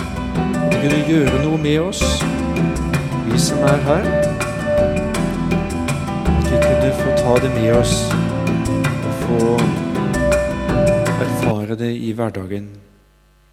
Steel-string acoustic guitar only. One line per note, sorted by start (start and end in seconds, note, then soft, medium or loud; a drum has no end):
0.16 0.35 G3 soft
0.16 0.35 B3 soft
0.16 0.34 F#4 soft
0.35 0.53 B2 medium
0.35 0.53 E3 medium
0.35 0.53 G3 medium
0.35 0.54 B3 medium
0.35 0.53 F#4 medium
0.54 0.73 G3 soft
0.54 0.72 B3 soft
0.54 0.71 F#4 soft
0.72 0.84 A3 medium
0.72 0.84 C4 medium
0.72 0.84 D4 medium
0.91 1.03 A3 medium
0.91 1.03 C4 medium
0.91 1.03 D4 medium
1.28 1.39 A3 medium
1.28 1.39 C4 medium
1.28 1.39 D4 medium
2.03 2.14 A3 medium
2.03 2.14 C4 medium
2.03 2.14 D4 medium
2.20 2.37 C3 medium
2.20 2.38 E3 medium
2.20 2.38 A3 medium
2.20 2.38 B3 medium
2.20 2.37 E4 medium
2.39 2.57 A3 soft
2.39 2.57 B3 soft
2.39 2.56 E4 soft
2.57 2.74 C3 medium
2.57 2.75 E3 medium
2.57 2.75 A3 medium
2.57 2.75 B3 medium
2.57 2.75 E4 medium
2.76 2.94 A3 soft
2.76 2.94 B3 soft
2.76 2.93 E4 medium
2.95 muted steel-string acoustic guitar stroke medium
3.12 3.31 A3 soft
3.12 3.30 B3 soft
3.12 3.30 E4 soft
3.32 3.67 C3 medium
3.32 3.67 E3 medium
3.32 3.67 A3 medium
3.32 3.68 B3 medium
3.32 3.68 E4 medium
3.67 3.85 D3 medium
3.67 3.85 A3 medium
3.67 3.85 D4 medium
3.67 3.84 F#4 medium
3.85 4.04 A3 soft
3.85 4.04 D4 soft
3.85 4.03 F#4 soft
4.04 4.22 D3 medium
4.04 4.22 A3 medium
4.04 4.22 D4 medium
4.04 4.21 F#4 medium
4.22 4.40 A3 soft
4.22 4.40 D4 soft
4.22 4.40 F#4 soft
4.41 muted steel-string acoustic guitar stroke medium
4.60 4.78 A3 soft
4.60 4.78 D4 soft
4.60 4.77 F#4 soft
4.78 5.14 D3 medium
4.78 5.15 A3 medium
4.78 5.15 D4 medium
4.78 5.15 F#4 medium
5.15 5.33 B2 medium
5.15 5.33 E3 medium
5.15 5.34 G3 medium
5.15 5.34 B3 medium
5.15 5.32 E4 medium
5.34 5.52 G3 soft
5.34 5.52 B3 soft
5.34 5.51 E4 medium
5.52 5.70 B2 medium
5.52 5.70 E3 medium
5.52 5.70 G3 medium
5.52 5.70 B3 medium
5.52 5.69 E4 medium
5.70 5.88 G3 soft
5.70 5.88 B3 soft
5.70 5.88 E4 medium
5.89 muted steel-string acoustic guitar stroke medium
6.07 6.26 G3 soft
6.07 6.25 B3 soft
6.07 6.25 E4 soft
6.26 6.62 B2 medium
6.26 6.62 E3 medium
6.26 6.63 G3 medium
6.26 6.63 B3 medium
6.26 6.63 E4 medium
6.62 6.80 D3 medium
6.62 6.81 A3 medium
6.62 6.81 D4 medium
6.62 6.80 F#4 medium
6.81 6.99 A3 soft
6.81 6.99 D4 soft
6.81 6.99 F#4 soft
7.00 7.17 D3 medium
7.00 7.18 A3 medium
7.00 7.18 D4 medium
7.00 7.18 F#4 medium
7.19 7.37 A3 soft
7.19 7.37 D4 soft
7.19 7.36 F#4 soft
7.37 muted steel-string acoustic guitar stroke soft
7.56 7.74 A3 soft
7.56 7.74 D4 soft
7.56 7.73 F#4 soft
7.74 8.10 D3 medium
7.74 8.10 A3 medium
7.74 8.11 D4 medium
7.74 8.11 F#4 medium
8.12 8.29 E3 medium
8.12 8.29 A3 medium
8.12 8.29 C4 medium
8.12 8.28 E4 medium
8.29 8.47 A3 soft
8.29 8.47 C4 soft
8.29 8.47 E4 soft
8.48 8.65 E3 medium
8.48 8.66 A3 medium
8.48 8.66 C4 medium
8.48 8.65 E4 medium
8.66 8.84 A3 soft
8.66 8.84 C4 soft
8.66 8.84 E4 medium
8.85 muted steel-string acoustic guitar stroke medium
9.03 9.21 A3 soft
9.03 9.21 C4 soft
9.03 9.21 E4 soft
9.22 9.58 E3 medium
9.22 9.58 A3 medium
9.22 9.58 C4 medium
9.22 9.59 E4 medium
9.59 9.76 B2 medium
9.59 9.77 D3 medium
9.59 9.77 G3 medium
9.59 9.77 B3 medium
9.59 9.76 E4 medium
9.77 9.95 G3 soft
9.77 9.95 B3 soft
9.77 9.95 E4 soft
9.95 10.13 B2 medium
9.95 10.13 D3 medium
9.95 10.13 G3 medium
9.95 10.13 B3 medium
9.95 10.12 E4 medium
10.13 10.31 G3 soft
10.13 10.32 B3 soft
10.13 10.31 E4 medium
10.32 muted steel-string acoustic guitar stroke medium
10.50 10.68 G3 soft
10.50 10.68 B3 soft
10.50 10.68 E4 soft
10.68 11.05 B2 medium
10.68 11.05 D3 medium
10.68 11.05 G3 medium
10.68 11.05 B3 medium
10.68 11.06 E4 medium
11.05 11.23 E3 medium
11.05 11.24 B3 medium
11.05 11.24 C#4 medium
11.05 11.23 E4 medium
11.24 11.42 B3 soft
11.24 11.43 C#4 soft
11.24 11.42 E4 soft
11.42 11.51 E3 medium
11.42 11.51 B3 medium
11.42 11.51 C#4 medium
11.42 11.51 E4 medium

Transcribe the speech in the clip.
At det kunne gjøre noe med oss, vi som er her at vi kunne få ta det med oss og få erfare det i hverdagen.